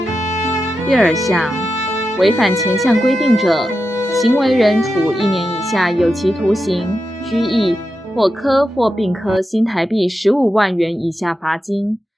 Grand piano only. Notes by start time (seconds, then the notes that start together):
Already playing: A3 D4
0.08 F2
0.44 C3
0.78 F3
1.13 A3
1.50 C4
1.87 A3
2.22 G#2
2.59 E3
2.96 G#3
3.34 E4
3.70 G#3
4.08 E4
4.45 G2
4.83 C#3
5.20 E3
5.58 A3
5.98 F2
6.39 A3 D4
6.79 E2
7.20 C3
7.62 E3
8.04 A3
8.47 E2
8.89 G#3 B3
9.29 A1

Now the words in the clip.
第二项，违反前项规定者，行为人处一年以下有期徒刑、拘役，或科或并科新台币十五万元以下罚金，